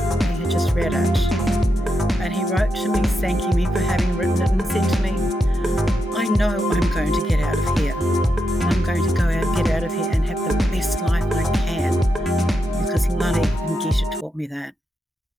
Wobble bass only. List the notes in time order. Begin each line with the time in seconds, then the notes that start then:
0.45 F2
1.63 F1
2.94 G#1
4.23 F2
4.46 D#1
4.94 F1
5.41 F1
6.72 G#1
8.01 F2
9.08 F2
9.19 F1
10.50 G#1
11.79 F2
12.02 D#1
12.49 F1
12.97 F1